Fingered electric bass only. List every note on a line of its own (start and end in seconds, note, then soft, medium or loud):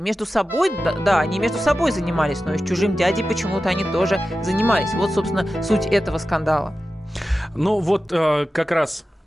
0.78 1.20 A1 medium
1.24 1.66 A2 medium
1.70 2.41 B1 medium
2.46 2.89 F#2 medium
2.93 3.64 E2 medium
3.70 4.13 E2 medium
4.16 4.87 A1 medium
4.92 5.35 E2 medium
5.38 5.66 A1 medium
5.70 8.08 A1 medium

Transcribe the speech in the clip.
Между собой, да, да они между собой занимались, но и с чужим дяди почему-то они тоже занимались. Вот, собственно, суть этого скандала. Ну вот э, как раз